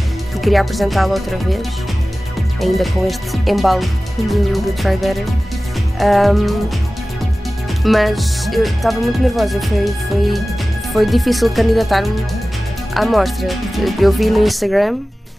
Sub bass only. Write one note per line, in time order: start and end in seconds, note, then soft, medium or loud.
0.00 0.14 B1 medium
0.19 0.38 B1 medium
0.44 0.76 B1 medium
0.80 1.12 B1 medium
1.16 1.48 F#1 medium
1.53 1.84 B1 medium
1.89 2.08 B1 medium
2.13 2.32 B1 medium
2.37 2.69 B1 loud
2.74 3.05 B1 medium
3.10 3.42 F#1 medium
3.46 3.78 B1 medium
3.82 4.01 B1 medium
4.06 4.25 B1 medium
4.31 4.63 B1 loud
4.67 4.99 B1 medium
5.03 5.35 F#1 medium
5.40 5.72 B1 medium
5.76 5.95 F#1 loud
6.00 6.10 B1 medium
6.24 6.56 B1 loud
6.61 6.93 B1 medium
6.97 7.29 F#1 medium
7.33 7.65 B1 medium
7.69 7.88 B1 medium
7.94 8.12 B1 medium
8.18 8.50 B1 loud
8.54 8.86 B1 medium
8.90 9.23 F#1 medium
9.27 9.59 B1 medium
9.63 9.82 B1 medium
9.87 10.06 B1 medium
10.11 10.43 B1 loud
10.48 10.80 B1 medium
10.84 11.16 F#1 medium
11.21 11.52 B1 medium
11.56 11.75 B1 medium
11.81 12.00 B1 medium
12.05 12.37 B1 loud
12.42 12.73 B1 medium
12.77 13.10 F#1 medium
13.14 13.46 B1 medium
13.50 13.69 F#1 loud
13.74 13.84 B1 medium
13.98 14.31 B1 loud
14.35 14.52 B1 medium